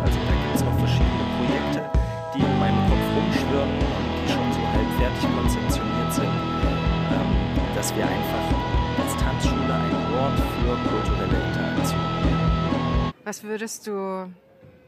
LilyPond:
<<
  \new Staff \with { instrumentName = "Transistor combo organ" } { \time 4/4 \key e \major \tempo 4 = 128 << { r1 | r2 r8 a''8 gis''16 fis''8. | r1 | r1 |
r1 | r1 | r1 | } \\ { <b' e'' gis''>1~ | <b' e'' gis''>4 <g' d'' g''>4 <a' e'' a''>4 <b' e''>4 | <b' e'' gis''>1~ | <b' e'' gis''>1 |
<b' e'' gis''>1~ | <b' e'' gis''>1 | <b' e'' gis''>1 | } >> }
  \new Staff \with { instrumentName = "Lead electric guitar" } { \time 4/4 \key e \major r1 | r1 | r4 gis'4 b'8 b'8 cis''8 b'8 | e''2. r4 |
r4 gis'4 b'8 b'8 cis''8 b'8 | e''2~ e''8 e''4. | fis''4 e''4 e''4 cis''4 | }
  \new Staff \with { instrumentName = "Distorted electric guitar" } { \clef bass \time 4/4 \key e \major <e, b, e>8 <d a d'>8 <e, b,>8 <e, b,>8 <e, b, e>4 <d a d'>8 r8 | r4 <g, d g>4 <a, e a>4 <e, b, e>4 | <e, b, e>8 <b, e>8 <e, b, e>8 <b, e>8 <e, b, e>8 <b, e>8 <e, b, e>4 | <e, b, e>8 <b, e>8 <e, b, e>8 <b, e>8 <e, b, e>8 <b, e>8 <e, b, e>4 |
<e, b, e>8 <b, e>8 <e, b, e>8 <b, e>8 <e, b, e>8 <b, e>8 <e, b, e>4 | <e, b, e>8 <b, e>8 <e, b, e>8 <b, e>8 <e, b, e>8 <b, e>8 <e, b, e>4 | <e, b, e>8 <b, e>8 <e, b, e>8 <b, e>8 <e, b, e>8 <b, e>8 <e, b, e>4 | }
  \new Staff \with { instrumentName = "Picked electric bass" } { \clef bass \time 4/4 \key e \major e,,8 d,8 e,,8 e,,8 e,,4 d,8 r8 | r4 g,,4 a,,4 e,,4 | e,,8 e,,8 e,,8 e,,8 e,,8 e,,8 e,,8 e,,8 | e,,8 e,,8 e,,8 e,,8 e,,8 e,,8 b,,8 e,,8 |
e,,8 e,,8 e,,8 e,,8 e,,8 e,,8 e,,8 e,,8 | e,,8 e,,8 e,,8 e,,8 e,,8 e,,8 b,,8 e,,8 | e,,8 e,,8 e,,8 e,,8 e,,8 e,,8 e,,8 e,,8 | }
  \new DrumStaff \with { instrumentName = "Drums" } \drummode { \time 4/4 <cymc bd>8 bd8 <hho sn>4 <hho bd>4 <hho sn>4 | <hho bd>4 <hho sn>4 <hho bd>4 <hho sn>4 | <cymc bd sn>4 <cymc sn>4 <cymc bd sn>8 bd8 <cymc sn>8 bd8 | <cymc bd sn>4 <cymc sn>4 <cymc bd sn>8 bd8 <cymc sn>8 bd8 |
<cymc bd sn>4 <cymc sn>4 <cymc bd sn>8 bd8 <cymc sn>8 bd8 | <cymc bd sn>4 <cymc sn>4 <cymc bd sn>8 bd8 <cymc sn>8 bd8 | <cymc bd sn>4 <cymc sn>4 <cymc bd sn>8 bd8 <cymc sn>8 bd8 | }
>>